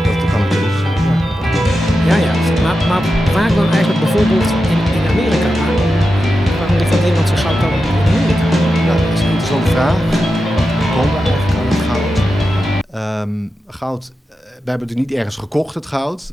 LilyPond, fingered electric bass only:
\new Staff \with { instrumentName = "Fingered electric bass" } { \clef bass \time 7/8 \key a \minor \tempo 4 = 131 e,8 g,4. e8 r8 b,,8 | a,,8 e,4. a,,4 a,,8 | a,,16 r16 a,,4. a,,8 c,8 a,,8 | g,,8 d,4. g,,4 g,,8 |
g,,16 r16 g,,4. g,,8 c,8 g,,8 | a,,8 e,4. a,,4 a,,8 | a,,16 r16 a,,4. a,,8 c,8 d,8 | g,,8 d,4. g,,4 g,,8 | }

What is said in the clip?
Dat, dat kan een keuze zijn, ja, dat begrijp ik. Ja, ja. Maar, maar waarom dan eigenlijk bijvoorbeeld in, in Amerika? Waarom, waarom ligt dat Nederlandse goud dan in Amerika? Nou, dat is een interessante vraag. Want hoe komen we eigenlijk aan het goud? Ehm, goud, eh, wij hebben het niet ergens gekocht, het goud.